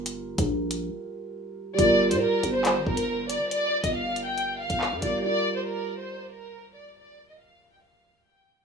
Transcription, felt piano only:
\new Staff \with { instrumentName = "Felt piano" } { \time 4/4 \key g \minor \tempo 4 = 139 <g f' bes'>1 | <g f' bes'>1~ | <g f' bes'>2.~ <g f' bes'>8 <g f' bes'>8 | <g f' bes'>1~ |
<g f' bes'>1 | }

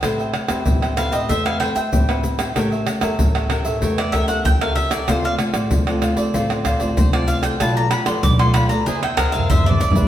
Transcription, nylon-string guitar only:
\new Staff \with { instrumentName = "Nylon-string guitar" } { \time 4/4 \key a \minor \tempo 4 = 95 << { <c' g' b'>8. <c' g' b'>8. <c' g' b'>8 r16 <c' g' b'>16 <c' g' b'>16 r16 <c' g' b'>16 <c' g' b'>8. | <cis' g' bes'>8. <cis' g' bes'>8. <cis' g' bes'>8. r16 <cis' g' bes'>8 r16 <cis' g' bes'>8. | <a c' f'>8 <a c' f'>8. <a c' f'>8. <a c' f'>8. <a c' f'>8 <a c' f'>8. | <a d' f'>8 <a d' f'>8 r16 <a d' f'>8. <d' gis' bis'>16 r16 <d' gis' bis'>8 r16 <d' gis' bis'>8 <cis' gis' b'>16 | } \\ { a4 e4 a4 e4 | a4 e4 a4 e4 | d4 a,4 d4 a,4 | b,4 b,4 e4 e4 | } >> }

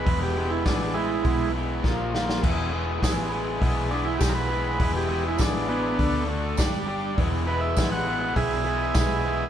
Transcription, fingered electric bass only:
\new Staff \with { instrumentName = "Fingered electric bass" } { \clef bass \time 4/4 \key e \mixolydian \tempo 4 = 101 e,,4 a,,4 b,,4 ais,,4 | e,,4 a,,4 b,,4 b,,4 | e,,4 a,,4 d,4 g,,4 | e,,4 a,,4 b,,4 b,,4 | }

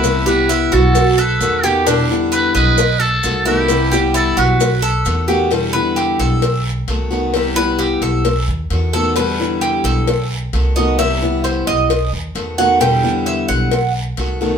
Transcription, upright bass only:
\new Staff \with { instrumentName = "Upright bass" } { \clef bass \time 4/4 \key e \minor \tempo 4 = 132 c,4. b,,4. e,4~ | e,4. b,,4. c,4~ | c,4. b,,4. e,4~ | e,4. b,,4. c,4~ |
c,4. b,,4 dis,8 e,4~ | e,4. b,,4. c,4~ | c,4. b,,4 dis,8 e,4~ | e,4. b,,4. c,4 | }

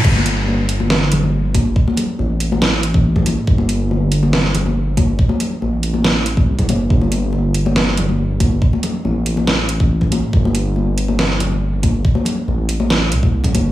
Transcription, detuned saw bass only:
\new Staff \with { instrumentName = "Detuned saw bass" } { \clef bass \time 4/4 \key c \dorian \tempo 4 = 140 g,,1 | r4 a,,2~ a,,8 r8 | g,,1 | r4 a,,2 c,8 g,,8 |
g,,1 | r4 a,,2~ a,,8 r8 | g,,1 | r4 a,,4. c,4 g,,8 | }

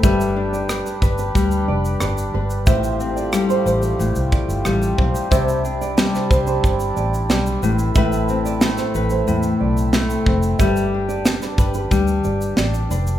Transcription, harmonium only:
\new Staff \with { instrumentName = "Harmonium" } { \time 4/4 \key g \mixolydian \tempo 4 = 91 << { <d' b'>1 | <a c' f' c''>1 | <d' e' d''>2.~ <d' e' d''>8 <a' e''>8~ | <a' e''>1 |
d'1 | } \\ { g'1~ | g'1 | g'2.~ g'8 r8 | r1 |
g'1 | } >> }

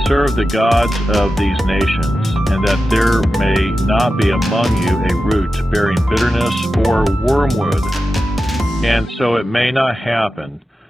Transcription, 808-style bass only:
\new Staff \with { instrumentName = "808-style bass" } { \clef bass \time 4/4 \key a \minor \tempo 4 = 137 g,,8 b,,16 g,,16 r8 g,,4 g,,8 d,8 g,,8 | a,,8. a,16. a,,16. a,,4.~ a,,16 a,,8. | a,,4 r8 a,,8 r8 a,8 a,,8 a,,8 | f,,4 r8 c,4 r8. f,8 e,,16 |
g,,8 b,,16 g,,16 r8 g,,4 g,,8 d,8 a,,8~ | a,,8 r2. r8 | }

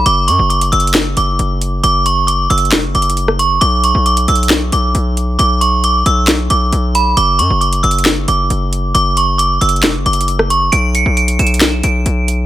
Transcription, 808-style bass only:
\new Staff \with { instrumentName = "808-style bass" } { \clef bass \time 4/4 \key b \minor \tempo 4 = 135 fis,,8 fis,16 fis,,8. fis,,4 fis,,8 fis,,4 | fis,,4. fis,,8 e,,16 fis,,16 fis,,4. | b,,8. b,,8. b,,4 b,,8 b,,4 | b,,4. b,,4 b,,8 b,,4 |
fis,,8 fis,16 fis,,8. fis,,4 fis,,8 fis,,4 | fis,,4. fis,,8 e,,16 fis,,16 fis,,4. | b,,8. b,,8. b,,4 b,,8 b,,4 | }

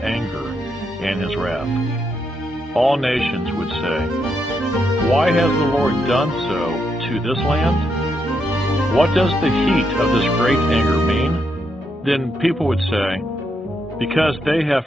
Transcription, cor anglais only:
\new Staff \with { instrumentName = "Cor anglais" } { \time 2/4 \key ees \major \tempo 4 = 115 r2 | r2 | r2 | g'8 aes'8 bes'8. c''16 |
d''8. c''16 bes'8 g'8 | c''8 bes'8 aes'8 c''8 | bes'4. r8 | g'8 aes'8 bes'8. c''16 |
d''8. c''16 bes'8 g'8 | aes'8 bes'8 c''8 d''8 | ees''4. r8 | \key ees \minor r2 |
r2 | r2 | }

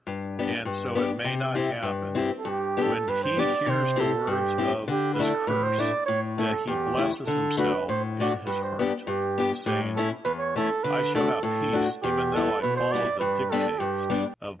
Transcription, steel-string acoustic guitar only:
\new Staff \with { instrumentName = "Steel-string acoustic guitar" } { \time 2/4 \key g \major \tempo 4 = 100 << { r8 <b d' g'>8 r8 <b d' g'>8 | r8 <c' e' g'>8 r8 <c' e' g'>8 | r8 <b d' g'>8 r8 <b d' g'>8 | r8 <c' e' g'>8 r8 <c' e' g'>8 |
r8 <a d' e'>8 r8 <a d' e'>8 | r8 <a cis' e'>8 r8 <a cis' e'>8 | r8 <a d' fis'>8 r8 <a d' fis'>8 | r8 <b d' g'>8 r8 <b d' g'>8 |
r8 <a cis' e'>8 r8 <a cis' e'>8 | r8 <a d' fis'>8 r8 <a d' fis'>8 | r8 <g b e'>8 r8 <g b e'>8 | r8 <g b d'>8 r8 <g b d'>8 | } \\ { g,4 g,4 | c4 g,4 | g,4 g,4 | c4 g,4 |
d4 a,4 | a,4 e,4 | d4 a,4 | g,4 g,4 |
a,4 e,4 | d4 a,4 | e,4 b,4 | g,4 g,4 | } >> }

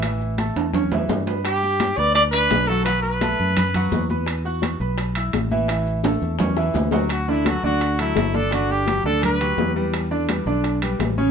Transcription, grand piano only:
\new Staff \with { instrumentName = "Grand piano" } { \time 4/4 \key d \major \tempo 4 = 170 <e e' e''>4 <a a' a''>4 <cis' cis'' cis'''>8 <e e' e''>4 <b b' b''>8~ | <b b' b''>8 <g' g'' g'''>4 <b b' b''>4 <d' d'' d'''>4 <fis fis' fis''>8 | <fis fis' fis''>4 <a a' a''>4 <b b' b''>8 <fis fis' fis''>4 <b b' b''>8~ | <b b' b''>8 <fis' fis'' fis'''>4 <b b' b''>4 <e' e'' e'''>4 <e e' e''>8 |
<e e' e''>4 <a a' a''>4 <cis' cis'' cis'''>8 <e e' e''>4 <fis fis' fis''>8 | r8 <d d' d''>8 <fis fis' a'>8 <d d' d''>4 <fis fis' a'>4 <d d' d''>8 | <d d' d''>4 <fis fis' g'>8 <d d' d''>4 <fis fis' g'>8 <fis fis' g'>8 <g g' b'>8~ | <g g' b'>8 <d d' d''>8 <g g' b'>8 <d d' d''>4 <g g' b'>4 <cis cis' cis''>8 | }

